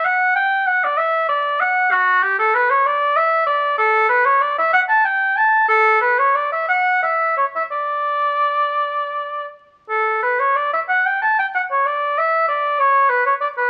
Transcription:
\new Staff \with { instrumentName = "Oboe" } { \time 6/8 \key fis \phrygian \tempo 4. = 63 fis''8 g''8 fis''16 d''16 e''8 d''8 fis''8 | \key d \major fis'8 g'16 a'16 b'16 cis''16 d''8 e''8 d''8 | a'8 b'16 cis''16 d''16 e''16 fis''16 a''16 g''8 a''8 | a'8 b'16 cis''16 d''16 e''16 fis''8 e''8 cis''16 e''16 |
d''2~ d''8 r8 | a'8 b'16 cis''16 d''16 e''16 fis''16 g''16 a''16 g''16 fis''16 cis''16 | d''8 e''8 d''8 cis''8 b'16 cis''16 d''16 b'16 | }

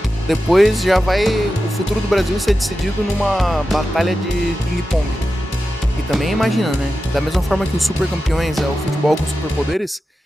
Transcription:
<<
  \new Staff \with { instrumentName = "Picked electric bass" } { \clef bass \time 4/4 \key d \major \tempo 4 = 98 a,,8 a,,8 a,,8 a,,8 a,,8 a,8 a,,8 fis,,8 | g,,8 g,,8 g,,8 g,,8 g,,8 g,8 g,,8 bes,,8 | b,,8 b,,8 b,,8 b,,8 b,,8 b,8 b,,8 b,,8 | d,8 d,8 d,8 d,8 d,8 d8 d,8 d,8 | }
  \new DrumStaff \with { instrumentName = "Drums" } \drummode { \time 4/4 <bd cymr>8 cymr8 cymr8 <bd cymr>8 <cymr sn>8 cymr8 cymr8 <cymr sn>8 | <bd cymr>8 cymr8 cymr8 <bd cymr>8 <cymr sn>8 cymr8 cymr8 cymr8 | <bd cymr>8 cymr8 cymr8 <bd cymr>8 <cymr sn>8 cymr8 cymr8 cymr8 | <bd cymr>8 cymr8 cymr8 <bd cymr>8 <cymr sn>8 cymr8 cymr8 cymr8 | }
>>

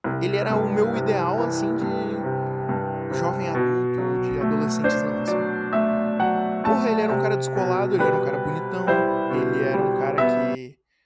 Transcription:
<<
  \new Staff \with { instrumentName = "Grand piano" } { \time 4/4 \key c \lydian \tempo 4 = 68 << { r1 | r4. c''8 d''8 e''8 fis''8 a''8 | r4 b'4 c''4. e''8 | } \\ { r1 | r1 | r2 e'2 | } >> }
  \new Staff \with { instrumentName = "Grand piano" } { \clef bass \time 4/4 \key c \lydian c,8 g,8 c8 e8 g,8 c8 g,8 c8 | b,8 fis8 a8 d'8 fis8 a8 fis8 a8 | c8 b,8 g4 g8 b,8 g8 b8 | }
>>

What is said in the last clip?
ele era o meu ideal, assim, de jovem adulto ou de adolescentezão, assim. Porra, ele era um cara descolado, ele era um cara bonitão, ele era um cara que,